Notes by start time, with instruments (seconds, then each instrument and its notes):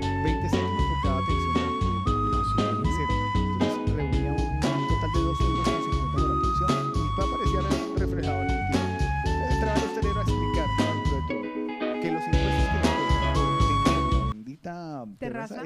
Already playing: tine electric piano C#4 F#4 A4, clean electric guitar C#4 A4
0.02 fingered electric bass F#1, flute A5, closed hi-hat
0.27 kick, closed hi-hat
0.40 fingered electric bass F#1
0.52 fingered electric bass F#2, tine electric piano C#4 F#4 A4, clean electric guitar C#4 F#4 A4 C#5, flute B5, snare, closed hi-hat
0.79 fingered electric bass C#2, kick, closed hi-hat
1.03 fingered electric bass F#2, tine electric piano C#4 F#4 B4, flute C#6, kick, closed hi-hat
1.29 fingered electric bass E2, tine electric piano C#4 F#4 G#4, kick, closed hi-hat
1.54 tine electric piano C#4 F#4 A4, clean electric guitar C#4 F#4 A4 C#5, snare, closed hi-hat
1.81 fingered electric bass F#2, kick, snare, closed hi-hat
2.06 fingered electric bass G#1, tine electric piano B3 D#4 G#4, flute D#6, kick, closed hi-hat
2.33 kick, closed hi-hat
2.46 fingered electric bass G#1
2.58 fingered electric bass G#2, tine electric piano B3 D#4 G#4, clean electric guitar D#4 G#4 B4 D#5, snare, closed hi-hat
2.84 fingered electric bass D#2, flute B5, kick, closed hi-hat
3.08 fingered electric bass G#2, tine electric piano B3 D#4 B4, kick, closed hi-hat
3.34 fingered electric bass F#2, tine electric piano B3 D#4 G#4, kick, closed hi-hat
3.60 tine electric piano B3 D#4 G#4, clean electric guitar B3 D#4 G#4 B4 D#5, snare, closed hi-hat
3.73 clean electric guitar D#4 B4
3.87 fingered electric bass G#2, kick, closed hi-hat
3.99 fingered electric bass D2, clean electric guitar B3 G#4
4.11 fingered electric bass C#2, tine electric piano C#4 E4 G#4, flute G#5, kick, closed hi-hat
4.38 kick, closed hi-hat, tambourine
4.51 fingered electric bass C#2
4.63 fingered electric bass C#3, tine electric piano C#4 E4 G#4, clean electric guitar C#4 E4 G#4 C#5, flute B5, snare, clap, closed hi-hat, tambourine
4.77 snare
4.88 fingered electric bass G#1, kick, closed hi-hat, tambourine
5.14 fingered electric bass C#2, tine electric piano C#4 E4 G#4, flute C#6, kick, closed hi-hat, tambourine
5.39 fingered electric bass B1, tine electric piano C#4 E4 G#4, kick, closed hi-hat, tambourine
5.54 snare
5.65 tine electric piano C#4 E4 G#4, clean electric guitar C#4 E4 G#4 C#5, snare, clap, closed hi-hat, tambourine
5.92 fingered electric bass C#2, kick, closed hi-hat, tambourine
6.05 fingered electric bass D2
6.16 fingered electric bass C#2, tine electric piano C#4 E4 F#4, flute D#6, kick, closed hi-hat, tambourine
6.43 kick, closed hi-hat, tambourine
6.56 fingered electric bass C#2
6.68 fingered electric bass C#3, tine electric piano C#4 E4 G#4, clean electric guitar C#4 E4 G#4 C#5, snare, clap, closed hi-hat, tambourine
6.94 fingered electric bass G#1, flute C#6, kick, closed hi-hat, tambourine
7.19 tine electric piano C#4 E4 G#4, kick, closed hi-hat, tambourine
7.33 muted fingered electric bass stroke
7.44 fingered electric bass C#2, tine electric piano C#4 E4 G#4, kick, closed hi-hat, tambourine
7.59 snare
7.70 tine electric piano C#4 E4 G#4, clean electric guitar C#4 E4 G#4 C#5, snare, clap, closed hi-hat, tambourine
7.95 fingered electric bass F#1, tine electric piano C#4 F#4 A4, kick, closed hi-hat, tambourine
8.09 fingered electric bass G1
8.23 fingered electric bass F#1, flute F#5, closed hi-hat
8.49 kick, closed hi-hat, tambourine
8.61 fingered electric bass F#1
8.72 fingered electric bass F#2, tine electric piano C#4 F#4 A4, clean electric guitar C#4 F#4 A4 C#5, flute G#5, snare, clap, closed hi-hat, tambourine
8.88 snare
8.99 fingered electric bass C#2, kick, closed hi-hat, tambourine
9.24 fingered electric bass D#2, tine electric piano C#4 F#4 A4, flute A5, kick, closed hi-hat, tambourine
9.50 fingered electric bass C#2, tine electric piano C#4 F#4 A4, kick, closed hi-hat, tambourine
9.65 snare
9.75 tine electric piano C#4 F#4 A4, clean electric guitar C#4 F#4 A4 C#5, snare, clap, closed hi-hat, tambourine
10.02 fingered electric bass D#2, flute C#6, kick, closed hi-hat, tambourine
10.14 fingered electric bass A1
10.26 fingered electric bass G#1, tine electric piano B3 D#4 G#4, flute B5, kick, closed hi-hat, tambourine
10.54 kick, closed hi-hat, tambourine
10.66 fingered electric bass G#1
10.78 fingered electric bass G#2, tine electric piano B3 D#4 G#4, clean electric guitar D#4 G#4 B4 D#5, snare, clap, closed hi-hat, tambourine
11.05 fingered electric bass D#2, kick, closed hi-hat, tambourine
11.30 tine electric piano B3 D#4 G#4, clean electric guitar C#5
11.43 clean electric guitar D#4 B4
11.55 tine electric piano B3 D#4 G#4
11.69 clean electric guitar B3 G#4
11.81 tine electric piano B3 D#4 G#4, clean electric guitar D#4 F#4 G#4 B4 D#5
11.94 clean electric guitar B3 G#4
12.08 flute G#5
12.32 fingered electric bass C#2, horn section G#3 C#4 E4 G#4, tine electric piano C#4 E4 B4, kick, crash, tambourine
12.58 kick, closed hi-hat, tambourine
12.71 fingered electric bass D#2
12.83 clean electric guitar B3 E4 G#4 C#5, tine electric piano C#4 E4 B4, flute B5, snare, clap, closed hi-hat, tambourine
12.97 snare
13.09 fingered electric bass C#2, kick, closed hi-hat, tambourine
13.21 fingered electric bass C#2, clean electric guitar B3 E4 G#4 C#5
13.34 fingered electric bass C#3, tine electric piano C#4 E4 B4, flute C#6, kick, closed hi-hat, tambourine
13.60 fingered electric bass G#1, kick, closed hi-hat, tambourine
13.85 fingered electric bass C#2, clean electric guitar B3 E4 G#4 C#5, tine electric piano C#4 E4 B4, snare, clap, closed hi-hat, tambourine
14.12 fingered electric bass C2, kick, closed hi-hat